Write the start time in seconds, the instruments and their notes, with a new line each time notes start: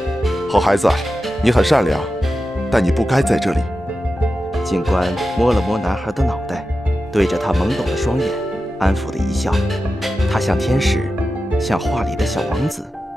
Already playing: nylon-string guitar C3 C4, quena G4, pan flute C5
0.06 charango C5 F5, bombo low
0.23 nylon-string guitar F3, quena F4, charango A4 C5 F5, pan flute A4, bombo low
0.56 nylon-string guitar C4, charango A4 C5 F5, bombo rim, bombo low
0.73 charango C5 F5
0.89 nylon-string guitar D3, charango A4 D5 F5, quena D5, pan flute F5, bombo low
0.96 quena D5, pan flute G5
1.04 quena C5, pan flute F5
1.23 nylon-string guitar A3, charango A4 D5 F5, quena A4, pan flute D5
1.38 charango D5 F5, bombo low
1.55 quena F4, charango A4 D5 F5, nylon-string guitar A4, pan flute C5, bombo low
1.88 nylon-string guitar A3, quena A4, charango A4 D5 F5, pan flute D5, bombo rim, bombo low
2.07 charango D5 F5
2.22 nylon-string guitar C3, charango E4 G4 C5 E5 G5, quena C5, pan flute E5, bombo low
2.55 nylon-string guitar G3, charango E4 C5 E5 G5, bombo low
2.72 charango E4 C5 G5, bombo low
2.88 charango E4 G4 C5 E5 G5, nylon-string guitar G4, bombo low
3.21 nylon-string guitar G3, charango E4 C5 E5 G5, bombo rim, bombo low
3.39 charango E4 C5 G5
3.54 nylon-string guitar F2, charango A4 C5 F5, bombo low
3.87 nylon-string guitar C3, charango A4 C5 F5
4.04 charango C5 F5, bombo low
4.20 nylon-string guitar A3, charango A4 C5 F5, bombo low
4.53 nylon-string guitar C3, quena F4, pan flute A4, charango A4 C5 F5, bombo rim, bombo low
4.70 charango C5 F5
4.84 nylon-string guitar C3, quena F4, charango A4 C5 F5, pan flute C5, bombo low
5.01 quena A4, pan flute D5
5.17 nylon-string guitar F4, charango A4 C5, quena C5, pan flute F5
5.21 charango F5
5.36 charango C5 F5, bombo low
5.49 nylon-string guitar A3, charango A4 F5, quena C5, pan flute F5, bombo low
5.53 charango C5
5.86 nylon-string guitar C3, charango A4 C5 F5, bombo rim, bombo low
6.03 charango C5 F5
6.18 nylon-string guitar D3, charango A4 D5 F5, bombo low
6.52 nylon-string guitar A3, charango A4 D5 F5
6.69 charango D5 F5, bombo low
6.85 nylon-string guitar F4, charango A4 D5 F5, bombo low
7.18 nylon-string guitar A3, quena F4, charango A4 D5 F5, pan flute A4, bombo rim, bombo low
7.35 charango D5 F5
7.52 nylon-string guitar D3, quena F4, charango A4 D5 F5, pan flute C5, bombo low
7.68 quena A4, pan flute D5
7.84 nylon-string guitar A3, quena G4, charango A4 D5 F5, pan flute C5, bombo low
8.02 charango D5 F5, bombo low
8.17 nylon-string guitar F4, quena A4, charango A4 D5 F5, pan flute D5
8.51 nylon-string guitar A3, charango A4 D5 F5
8.68 charango D5 F5
8.85 nylon-string guitar C3, charango E4 G4 C5 E5 G5, bombo low
9.18 nylon-string guitar G3 C4 E4, charango E4 C5 E5 G5, bombo low
9.35 charango E4 C5 G5, bombo low
9.52 nylon-string guitar G2, charango E4 G4 C5 E5 G5, quena G4, pan flute C5, bombo low
9.68 quena A4, pan flute D5
9.84 nylon-string guitar G3 C4 E4, charango E4 C5 E5 G5, bombo rim, bombo low
10.02 charango E4 C5 G5, quena C5, pan flute E5
10.18 nylon-string guitar G2, charango E4 G4 C5 E5 G5, quena G4, pan flute C5, bombo low
10.50 nylon-string guitar G3 C4 E4, charango E4 C5 E5 G5, bombo low
10.68 charango E4 C5 G5, bombo low
10.84 nylon-string guitar G2, charango E4 G4 C5 E5 G5, bombo low
11.18 nylon-string guitar G3 C4 E4, charango E4 C5 E5 G5, bombo rim, bombo low
11.35 charango E4 C5 G5
11.50 nylon-string guitar D3, charango A4 D5 F5, bombo low
11.84 nylon-string guitar A3 D4 F4, charango A4 D5 F5, bombo low
12.02 charango D5 F5, bombo low
12.18 nylon-string guitar A2, charango A4 D5 F5, quena A4, pan flute D5, bombo low
12.36 quena G4, pan flute C5
12.50 nylon-string guitar A3 D4 F4, charango A4 D5 F5, quena A4, pan flute D5, bombo rim, bombo low
12.68 charango F5